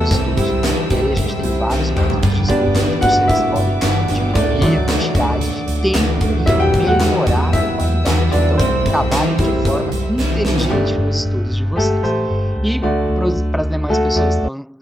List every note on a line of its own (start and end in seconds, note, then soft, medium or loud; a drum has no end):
0.00 0.13 F#3 soft
0.00 0.10 G3 medium
0.00 0.14 G3 soft
0.00 0.61 A3 medium
0.00 0.12 B3 medium
0.00 0.14 B3 medium
0.00 0.13 D4 medium
0.00 0.13 E4 medium
0.00 0.11 F#4 medium
0.00 0.14 F#4 medium
0.00 0.60 A4 medium
0.00 0.13 B4 medium
0.00 0.13 D5 medium
0.00 0.13 E5 medium
0.00 0.13 F#5 medium
0.00 2.20 E6 medium
0.10 0.33 C2 medium
0.10 0.38 C3 medium
0.10 0.38 E3 medium
0.10 0.38 G3 medium
0.10 0.37 C4 medium
0.10 0.35 G4 medium
0.10 2.21 C5 medium
0.10 2.21 E5 medium
0.10 4.31 G5 medium
0.10 kick loud
0.10 closed hi-hat medium
0.10 tambourine soft
0.37 0.73 G3 medium
0.37 0.63 G3 soft
0.37 0.73 C4 soft
0.37 0.64 C4 medium
0.37 0.73 E4 medium
0.37 0.64 G4 medium
0.37 kick medium
0.37 closed hi-hat medium
0.37 tambourine soft
0.51 0.73 C2 medium
0.63 0.91 E3 medium
0.63 0.91 G3 medium
0.63 0.90 C4 medium
0.63 0.89 G4 medium
0.63 snare loud
0.63 clap medium
0.63 closed hi-hat medium
0.63 tambourine medium
0.90 1.23 C2 medium
0.90 1.70 G3 soft
0.90 1.70 C4 medium
0.90 1.71 G4 medium
0.90 kick medium
0.90 closed hi-hat medium
0.90 tambourine soft
1.17 kick medium
1.17 closed hi-hat medium
1.17 tambourine soft
1.43 1.66 C2 medium
1.43 1.67 G3 soft
1.43 1.68 C4 soft
1.43 1.68 E4 soft
1.43 closed hi-hat medium
1.43 tambourine soft
1.70 1.92 C2 medium
1.70 1.97 E3 medium
1.70 1.97 G3 medium
1.70 1.96 C4 medium
1.70 1.95 G4 medium
1.70 snare medium
1.70 tambourine medium
1.96 2.19 C2 medium
1.96 2.22 G3 soft
1.96 2.23 C4 soft
1.96 2.23 G4 medium
1.96 mid tom medium
1.96 tambourine soft
2.10 floor tom medium
2.22 2.45 G1 medium
2.22 2.50 G2 medium
2.22 2.50 D3 medium
2.22 2.50 G3 medium
2.22 2.49 B3 medium
2.22 2.48 D4 medium
2.22 2.48 G4 medium
2.22 4.33 B4 medium
2.22 6.43 D5 medium
2.22 6.43 D6 medium
2.22 kick loud
2.22 closed hi-hat medium
2.22 tambourine soft
2.48 2.85 G3 medium
2.48 2.75 G3 soft
2.48 2.85 B3 soft
2.48 2.76 B3 soft
2.48 2.76 D4 medium
2.48 3.00 D4 medium
2.48 2.76 G4 medium
2.48 3.04 D5 medium
2.48 kick medium
2.48 closed hi-hat medium
2.48 tambourine soft
2.63 2.85 G1 medium
2.75 3.03 G3 medium
2.75 3.03 B3 medium
2.75 3.02 D4 medium
2.75 3.01 G4 medium
2.75 snare medium
2.75 clap medium
2.75 closed hi-hat medium
2.75 tambourine medium
3.01 3.35 G1 medium
3.01 3.81 G3 soft
3.01 3.82 B3 medium
3.01 3.84 D4 medium
3.01 3.28 F#4 medium
3.01 3.82 G4 medium
3.01 3.30 F#5 loud
3.01 kick medium
3.01 closed hi-hat medium
3.01 tambourine soft
3.28 4.32 E4 medium
3.28 4.38 E5 medium
3.28 kick medium
3.28 closed hi-hat medium
3.28 tambourine soft
3.56 3.78 G1 medium
3.56 closed hi-hat medium
3.56 tambourine soft
3.81 4.04 G1 medium
3.81 4.09 G3 medium
3.81 4.09 B3 medium
3.81 4.09 D4 medium
3.81 4.08 G4 medium
3.81 snare loud
3.81 clap medium
3.81 closed hi-hat medium
3.81 tambourine medium
4.08 4.31 G1 medium
4.08 4.35 G3 soft
4.08 4.36 B3 soft
4.08 4.35 D4 soft
4.08 4.36 G4 medium
4.08 snare soft
4.08 closed hi-hat medium
4.08 tambourine soft
4.34 4.57 D2 medium
4.34 4.62 D3 medium
4.34 4.62 A3 medium
4.34 4.60 D4 medium
4.34 4.62 D4 medium
4.34 4.61 F#4 medium
4.34 6.45 A4 medium
4.34 4.60 D5 medium
4.34 8.55 F#5 medium
4.34 kick loud
4.34 closed hi-hat medium
4.34 tambourine soft
4.61 5.37 F#3 medium
4.61 5.38 A3 soft
4.61 4.88 A3 soft
4.61 6.17 D4 medium
4.61 4.89 D4 medium
4.61 4.89 F#4 medium
4.61 6.17 D5 medium
4.61 kick medium
4.61 closed hi-hat medium
4.61 tambourine soft
4.75 4.97 D2 medium
4.88 5.15 D3 medium
4.88 5.15 A3 medium
4.88 5.15 D4 medium
4.88 5.14 F#4 medium
4.88 snare loud
4.88 clap medium
4.88 closed hi-hat medium
4.88 tambourine medium
5.15 5.48 D2 medium
5.15 5.94 A3 soft
5.15 5.95 D4 medium
5.15 5.96 F#4 medium
5.15 kick medium
5.15 closed hi-hat medium
5.15 tambourine soft
5.41 closed hi-hat medium
5.41 tambourine soft
5.68 5.90 D2 medium
5.68 closed hi-hat medium
5.68 tambourine soft
5.94 6.16 D2 loud
5.94 6.21 D3 medium
5.94 6.22 A3 medium
5.94 6.21 D4 medium
5.94 6.20 F#4 medium
5.94 snare loud
5.94 clap medium
5.94 closed hi-hat medium
5.94 tambourine medium
6.21 6.43 D2 loud
6.21 6.48 A3 soft
6.21 6.48 D4 soft
6.21 6.47 F#4 medium
6.21 kick medium
6.21 closed hi-hat medium
6.21 tambourine soft
6.46 6.74 E2 medium
6.46 6.69 E2 medium
6.46 6.74 B2 medium
6.46 6.75 E3 medium
6.46 6.82 F#3 medium
6.46 6.82 G3 soft
6.46 6.74 G3 medium
6.46 6.74 B3 medium
6.46 6.60 E4 medium
6.46 6.73 F#4 medium
6.46 8.57 B4 medium
6.46 6.61 E5 medium
6.46 10.67 E6 medium
6.46 kick loud
6.46 closed hi-hat medium
6.46 tambourine soft
6.60 6.85 G4 medium
6.60 6.85 G5 medium
6.74 6.99 E3 soft
6.74 7.00 G3 medium
6.74 7.01 B3 medium
6.74 7.01 F#4 medium
6.74 kick medium
6.74 closed hi-hat medium
6.74 tambourine soft
6.87 7.09 E2 medium
6.87 7.50 F#4 medium
6.87 7.55 F#5 medium
7.00 7.27 E3 medium
7.00 7.27 G3 medium
7.00 7.26 B3 medium
7.00 7.25 F#4 medium
7.00 snare medium
7.00 clap medium
7.00 closed hi-hat medium
7.00 tambourine medium
7.27 7.59 E2 medium
7.27 8.06 E3 soft
7.27 8.07 G3 medium
7.27 8.07 B3 medium
7.27 8.06 F#4 medium
7.27 kick medium
7.27 closed hi-hat medium
7.27 tambourine soft
7.53 8.29 E4 medium
7.53 8.35 E5 medium
7.53 kick medium
7.53 closed hi-hat medium
7.53 tambourine soft
7.80 8.02 E2 loud
7.80 closed hi-hat medium
7.80 tambourine soft
8.06 8.28 E2 loud
8.06 8.33 E3 medium
8.06 8.33 G3 medium
8.06 8.32 B3 medium
8.06 8.31 F#4 medium
8.06 snare loud
8.06 clap medium
8.06 closed hi-hat medium
8.06 tambourine medium
8.32 8.55 E2 medium
8.32 8.59 E3 medium
8.32 8.59 G3 soft
8.32 8.60 B3 medium
8.32 8.58 D4 medium
8.32 8.59 F#4 medium
8.32 8.60 D5 medium
8.32 closed hi-hat medium
8.32 tambourine soft
8.58 8.81 C2 loud
8.58 8.86 C3 medium
8.58 8.86 E3 medium
8.58 8.86 G3 medium
8.58 9.38 C4 medium
8.58 8.86 C4 medium
8.58 8.85 E4 medium
8.58 10.40 C5 medium
8.58 10.70 C5 medium
8.58 10.69 E5 medium
8.58 kick loud
8.58 closed hi-hat medium
8.58 tambourine soft
8.86 9.12 G3 soft
8.86 9.12 C4 soft
8.86 9.12 E4 medium
8.86 kick medium
8.86 closed hi-hat medium
8.86 tambourine soft
8.99 9.21 C2 medium
9.12 9.39 E3 medium
9.12 9.39 G3 medium
9.12 9.38 C4 medium
9.12 9.37 E4 medium
9.12 snare loud
9.12 clap medium
9.12 closed hi-hat medium
9.12 tambourine medium
9.38 9.71 C2 medium
9.38 10.14 G3 medium
9.38 10.18 G3 soft
9.38 10.14 C4 soft
9.38 10.18 C4 medium
9.38 10.18 E4 medium
9.38 10.15 E4 medium
9.38 kick medium
9.38 closed hi-hat medium
9.38 tambourine soft
9.65 kick medium
9.65 closed hi-hat medium
9.65 tambourine soft
9.92 10.13 C2 medium
9.92 closed hi-hat medium
9.92 tambourine soft
10.18 10.40 C2 medium
10.18 10.44 E3 medium
10.18 10.45 G3 medium
10.18 10.45 C4 medium
10.18 10.43 E4 medium
10.18 snare medium
10.18 tambourine medium
10.44 10.66 C2 medium
10.44 10.72 G3 soft
10.44 10.72 C4 soft
10.44 10.71 E4 medium
10.44 snare medium
10.44 tambourine soft
10.58 snare medium
10.70 10.93 G1 medium
10.70 11.46 G2 medium
10.70 11.47 A3 medium
10.70 11.47 G4 medium
10.70 11.48 D5 medium
10.97 11.19 G1 medium
11.24 11.45 G1 medium
11.50 11.72 G1 medium
11.76 11.99 G1 medium
11.76 11.96 A3 medium
11.76 11.96 G4 medium
11.76 11.96 A4 medium
12.03 12.25 A1 medium
12.03 12.61 A3 medium
12.03 12.61 G4 medium
12.03 12.61 C5 medium
12.30 12.52 G1 medium
12.57 12.78 C#2 medium
12.82 13.05 D2 medium
12.82 13.58 D3 medium
12.82 13.59 A3 medium
12.82 13.59 F#4 medium
12.82 13.60 D5 medium
13.09 13.31 D2 medium
13.36 13.58 D2 medium
13.62 13.84 D2 medium
13.89 14.11 D2 medium
13.89 14.08 A3 medium
13.89 14.08 F#4 medium
13.89 14.09 A4 medium
14.15 14.37 E2 medium
14.15 14.49 A3 medium
14.15 14.49 F#4 medium
14.15 14.49 D5 medium
14.42 14.49 D2 medium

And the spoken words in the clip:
os estudos. E aí a gente tem vários métodos de estudos onde vocês podem diminuir a quantidade de tempo e melhorar a qualidade. Então, trabalhem de forma inteligente nos estudos de vocês. E para as demais pessoas que estão